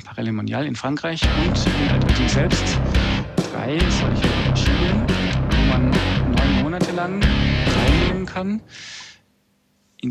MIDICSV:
0, 0, Header, 1, 4, 480
1, 0, Start_track
1, 0, Tempo, 428571
1, 1373, Time_signature, 4, 2, 24, 8
1, 11232, End_track
2, 0, Start_track
2, 0, Title_t, "Distorted electric guitar"
2, 0, Program_c, 0, 30
2, 1379, Note_on_c, 0, 36, 99
2, 1608, Note_off_c, 0, 36, 0
2, 1627, Note_on_c, 0, 36, 71
2, 1812, Note_off_c, 0, 36, 0
2, 1868, Note_on_c, 0, 42, 103
2, 2093, Note_off_c, 0, 42, 0
2, 2115, Note_on_c, 0, 36, 80
2, 2295, Note_off_c, 0, 36, 0
2, 2352, Note_on_c, 0, 44, 105
2, 2575, Note_off_c, 0, 44, 0
2, 2594, Note_on_c, 0, 36, 79
2, 2775, Note_off_c, 0, 36, 0
2, 2811, Note_on_c, 0, 42, 109
2, 3045, Note_off_c, 0, 42, 0
2, 3056, Note_on_c, 0, 36, 69
2, 3247, Note_off_c, 0, 36, 0
2, 3298, Note_on_c, 0, 36, 105
2, 3529, Note_off_c, 0, 36, 0
2, 4254, Note_on_c, 0, 36, 106
2, 4475, Note_off_c, 0, 36, 0
2, 4488, Note_on_c, 0, 36, 71
2, 4685, Note_off_c, 0, 36, 0
2, 4736, Note_on_c, 0, 37, 115
2, 4970, Note_off_c, 0, 37, 0
2, 4987, Note_on_c, 0, 36, 68
2, 5175, Note_off_c, 0, 36, 0
2, 5217, Note_on_c, 0, 36, 99
2, 5451, Note_off_c, 0, 36, 0
2, 5469, Note_on_c, 0, 36, 70
2, 5656, Note_off_c, 0, 36, 0
2, 5696, Note_on_c, 0, 42, 103
2, 5931, Note_off_c, 0, 42, 0
2, 5941, Note_on_c, 0, 36, 81
2, 6133, Note_off_c, 0, 36, 0
2, 6171, Note_on_c, 0, 44, 105
2, 6399, Note_off_c, 0, 44, 0
2, 6404, Note_on_c, 0, 36, 75
2, 6605, Note_off_c, 0, 36, 0
2, 6649, Note_on_c, 0, 42, 105
2, 6888, Note_off_c, 0, 42, 0
2, 6892, Note_on_c, 0, 36, 70
2, 7090, Note_off_c, 0, 36, 0
2, 7138, Note_on_c, 0, 36, 108
2, 7373, Note_off_c, 0, 36, 0
2, 8085, Note_on_c, 0, 37, 102
2, 8566, Note_off_c, 0, 37, 0
2, 8573, Note_on_c, 0, 36, 105
2, 8805, Note_off_c, 0, 36, 0
2, 8818, Note_on_c, 0, 36, 82
2, 8829, Note_on_c, 0, 43, 102
2, 8832, Note_on_c, 0, 48, 97
2, 9012, Note_off_c, 0, 36, 0
2, 9017, Note_off_c, 0, 43, 0
2, 9019, Note_off_c, 0, 48, 0
2, 11232, End_track
3, 0, Start_track
3, 0, Title_t, "Fingered electric bass"
3, 0, Program_c, 1, 33
3, 1385, Note_on_c, 1, 24, 98
3, 1602, Note_off_c, 1, 24, 0
3, 1616, Note_on_c, 1, 24, 85
3, 1837, Note_off_c, 1, 24, 0
3, 1852, Note_on_c, 1, 30, 93
3, 2075, Note_off_c, 1, 30, 0
3, 2098, Note_on_c, 1, 24, 86
3, 2319, Note_off_c, 1, 24, 0
3, 2338, Note_on_c, 1, 32, 101
3, 2559, Note_off_c, 1, 32, 0
3, 2580, Note_on_c, 1, 24, 83
3, 2800, Note_off_c, 1, 24, 0
3, 2814, Note_on_c, 1, 30, 99
3, 3037, Note_off_c, 1, 30, 0
3, 3051, Note_on_c, 1, 24, 82
3, 3275, Note_off_c, 1, 24, 0
3, 3298, Note_on_c, 1, 24, 104
3, 3519, Note_off_c, 1, 24, 0
3, 4255, Note_on_c, 1, 24, 100
3, 4479, Note_off_c, 1, 24, 0
3, 4485, Note_on_c, 1, 24, 83
3, 4714, Note_off_c, 1, 24, 0
3, 4732, Note_on_c, 1, 25, 98
3, 4958, Note_off_c, 1, 25, 0
3, 4981, Note_on_c, 1, 24, 86
3, 5203, Note_off_c, 1, 24, 0
3, 5221, Note_on_c, 1, 24, 102
3, 5444, Note_off_c, 1, 24, 0
3, 5466, Note_on_c, 1, 24, 84
3, 5682, Note_off_c, 1, 24, 0
3, 5689, Note_on_c, 1, 30, 102
3, 5917, Note_off_c, 1, 30, 0
3, 5931, Note_on_c, 1, 24, 87
3, 6159, Note_off_c, 1, 24, 0
3, 6185, Note_on_c, 1, 32, 103
3, 6407, Note_off_c, 1, 32, 0
3, 6420, Note_on_c, 1, 24, 80
3, 6644, Note_off_c, 1, 24, 0
3, 6670, Note_on_c, 1, 30, 98
3, 6890, Note_off_c, 1, 30, 0
3, 6904, Note_on_c, 1, 24, 85
3, 7126, Note_off_c, 1, 24, 0
3, 7144, Note_on_c, 1, 24, 105
3, 7367, Note_off_c, 1, 24, 0
3, 8094, Note_on_c, 1, 25, 105
3, 8544, Note_off_c, 1, 25, 0
3, 8575, Note_on_c, 1, 24, 93
3, 8801, Note_off_c, 1, 24, 0
3, 8821, Note_on_c, 1, 24, 95
3, 9044, Note_off_c, 1, 24, 0
3, 11232, End_track
4, 0, Start_track
4, 0, Title_t, "Drums"
4, 1386, Note_on_c, 9, 36, 114
4, 1387, Note_on_c, 9, 52, 58
4, 1498, Note_off_c, 9, 36, 0
4, 1499, Note_off_c, 9, 52, 0
4, 1861, Note_on_c, 9, 52, 66
4, 1867, Note_on_c, 9, 38, 109
4, 1973, Note_off_c, 9, 52, 0
4, 1979, Note_off_c, 9, 38, 0
4, 2338, Note_on_c, 9, 52, 66
4, 2342, Note_on_c, 9, 36, 112
4, 2450, Note_off_c, 9, 52, 0
4, 2454, Note_off_c, 9, 36, 0
4, 2819, Note_on_c, 9, 52, 66
4, 2826, Note_on_c, 9, 38, 107
4, 2931, Note_off_c, 9, 52, 0
4, 2938, Note_off_c, 9, 38, 0
4, 3300, Note_on_c, 9, 36, 103
4, 3303, Note_on_c, 9, 52, 65
4, 3412, Note_off_c, 9, 36, 0
4, 3415, Note_off_c, 9, 52, 0
4, 3778, Note_on_c, 9, 52, 60
4, 3785, Note_on_c, 9, 38, 114
4, 3890, Note_off_c, 9, 52, 0
4, 3897, Note_off_c, 9, 38, 0
4, 4262, Note_on_c, 9, 36, 118
4, 4264, Note_on_c, 9, 52, 63
4, 4374, Note_off_c, 9, 36, 0
4, 4376, Note_off_c, 9, 52, 0
4, 4743, Note_on_c, 9, 52, 60
4, 4750, Note_on_c, 9, 38, 120
4, 4855, Note_off_c, 9, 52, 0
4, 4862, Note_off_c, 9, 38, 0
4, 5221, Note_on_c, 9, 52, 63
4, 5224, Note_on_c, 9, 36, 107
4, 5333, Note_off_c, 9, 52, 0
4, 5336, Note_off_c, 9, 36, 0
4, 5697, Note_on_c, 9, 52, 59
4, 5704, Note_on_c, 9, 38, 115
4, 5809, Note_off_c, 9, 52, 0
4, 5816, Note_off_c, 9, 38, 0
4, 6182, Note_on_c, 9, 52, 69
4, 6184, Note_on_c, 9, 36, 114
4, 6294, Note_off_c, 9, 52, 0
4, 6296, Note_off_c, 9, 36, 0
4, 6659, Note_on_c, 9, 52, 66
4, 6666, Note_on_c, 9, 38, 122
4, 6771, Note_off_c, 9, 52, 0
4, 6778, Note_off_c, 9, 38, 0
4, 7143, Note_on_c, 9, 36, 105
4, 7143, Note_on_c, 9, 52, 67
4, 7255, Note_off_c, 9, 36, 0
4, 7255, Note_off_c, 9, 52, 0
4, 7620, Note_on_c, 9, 52, 62
4, 7627, Note_on_c, 9, 38, 111
4, 7732, Note_off_c, 9, 52, 0
4, 7739, Note_off_c, 9, 38, 0
4, 8101, Note_on_c, 9, 36, 109
4, 8102, Note_on_c, 9, 52, 66
4, 8213, Note_off_c, 9, 36, 0
4, 8214, Note_off_c, 9, 52, 0
4, 8589, Note_on_c, 9, 38, 68
4, 8701, Note_off_c, 9, 38, 0
4, 8702, Note_on_c, 9, 38, 64
4, 8814, Note_off_c, 9, 38, 0
4, 8821, Note_on_c, 9, 49, 91
4, 8822, Note_on_c, 9, 36, 110
4, 8933, Note_off_c, 9, 49, 0
4, 8934, Note_off_c, 9, 36, 0
4, 11232, End_track
0, 0, End_of_file